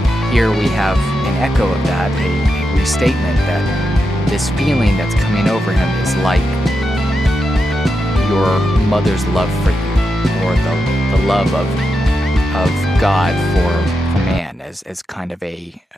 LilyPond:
<<
  \new Staff \with { instrumentName = "Lead electric guitar" } { \time 4/4 \key g \lydian \tempo 4 = 100 b'16 cis''16 b'16 cis''16 cis''4 r4. c'''8 | d'''16 c'''16 a''16 e''16 a''8 g''4 r4 d'''8 | c'''16 c'''16 a''16 e''16 a''8 g''4 r8 b''16 fis''16 e''16 b''16 | fis''16 e''16 b''16 fis''16 e''8 d''4 r4. |
r8 e''8 a''16 c'''16 a''16 c'''16 c'''4 r8 c'''16 a''16 | a''16 c'''16 a''16 a''16 c'''16 g''16 a''8 g''4 r4 | }
  \new Staff \with { instrumentName = "Steel-string acoustic guitar" } { \time 4/4 \key g \lydian <a, e a cis' e'>8 <a cis' e'>8 <e a cis' e'>8 <a cis' e'>8 <c e g c' e'>4 <e g c' e'>8 <g c' e'>8 | <d a d' fis'>8 <a d' fis'>8 <d a d' fis'>8 <g b d' g'>8 <g, d g b d' g'>4 <g b d' g'>8 <g b d' g'>8 | <a, e a cis' e'>8 <a cis' e'>8 <e a cis' e'>8 <a cis' e'>8 <c e g c' e'>4 <e g c' e'>8 <g c' e'>8 | <d a d' fis'>8 <a d' fis'>8 <d a d' fis'>8 <g, d g b d' g'>4. <g b d' g'>8 <g b d' g'>8 |
<a, e a cis' e'>8 <a cis' e'>8 <e a cis' e'>4 <c e g c' e'>4 <e g c' e'>8 <g c' e'>8 | <d a d' fis'>8 <a d' fis'>8 <d a d' fis'>8 <g b d' g'>8 <g, d g b d' g'>4 <e b e' gis'>8 <e b e' gis'>8 | }
  \new Staff \with { instrumentName = "Distorted electric guitar" } { \clef bass \time 4/4 \key g \lydian <a, e>8 <a, e>8 <a, fis>8 <a, fis>8 <c g>8 <c bes>8 <c a>8 <c a>8 | <d a>8 <d a>8 <d b>8 <g, d>8 <g, f>8 <g, f>8 <g, e>8 <g, e>8 | <a, e>8 <a, e>8 <a, fis>8 <a, fis>8 <c g>8 <c bes>8 <c a>8 <c a>8 | <d a>8 <d a>8 <d b>8 <g, d>8 <g, f>8 <g, f>8 <g, e>8 <g, e>8 |
<a, e>8 <a, e>8 <a, fis>8 <a, fis>8 <c g>8 <c bes>8 <c a>8 <c a>8 | <d a>8 <d a>8 <d b>8 <g, d>8 <g, f>8 <g, f>8 <e, b,>8 <e, cis>8 | }
  \new Staff \with { instrumentName = "Overdriven electric guitar" } { \clef bass \time 4/4 \key g \lydian <a, e>8 <a, e>8 <a, fis>8 <a, fis>8 <c g>8 <c bes>8 <c a>8 <c a>8 | <d a>8 <d a>8 <d b>8 <g, d>8 <g, f>8 <g, f>8 <g, e>8 <g, e>8 | <a, e>8 <a, e>8 <a, fis>8 <a, fis>8 <c g>8 <c bes>8 <c a>8 <c a>8 | <d a>8 <d a>8 <d b>8 <g, d>8 <g, f>8 <g, f>8 <g, e>8 <g, e>8 |
<a, e>8 <a, e>8 <a, fis>8 <a, fis>8 <c g>8 <c bes>8 <c a>8 <c a>8 | <d a>8 <d a>8 <d b>8 <g, d>8 <g, f>8 <g, f>8 <e, b,>8 <e, cis>8 | }
  \new Staff \with { instrumentName = "Picked electric bass" } { \clef bass \time 4/4 \key g \lydian a,,4 a,,8 cis,8 c,8 c,8 cis,4 | d,8 d,8 d,8 g,,8 g,,8 g,,8 b,,8 gis,,8 | a,,4 a,,8 b,,8 c,8 c,8 c,4 | d,8 d,8 a,,8 g,,8 g,,8 g,,8 b,,8 g,,8 |
a,,4 a,,8 a,,8 c,8 c,8 c,4 | d,8 d,8 fis,,8 g,,8 g,,8 dis,8 e,,8 b,,8 | }
  \new DrumStaff \with { instrumentName = "Drums" } \drummode { \time 4/4 <hho bd>8 <hho bd>8 <hho sn>8 <hho bd>8 hho8 <hho bd>8 <hho sn>8 hho8 | <hho bd>8 <hho bd>8 <hho sn>8 <hho bd>8 hho8 <hho bd>8 <hho sn>16 sn16 hho8 | <hho bd>8 <hho bd>8 <hho sn>8 <hho bd>8 hho8 <hho bd>16 sn16 <hho sn>16 sn16 hho8 | <hho bd>8 <hho bd>8 <hho sn>8 <hho bd>8 hho8 <hho bd>8 <hho sn>16 sn16 hho8 |
<hho bd>8 <hho bd>8 <hho sn>8 <hho bd>8 hho8 <hho bd>8 <hho sn>16 sn16 hho8 | <hho bd>8 <hho bd>8 <hho sn>8 <hho bd>8 hho8 <hho bd>8 sn8 toml16 tomfh16 | }
>>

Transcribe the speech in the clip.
here we have an echo of that, a, a restatement that this feeling that's coming over him is like uh, your mother's love for you or the the love of of God for for man as as kind of a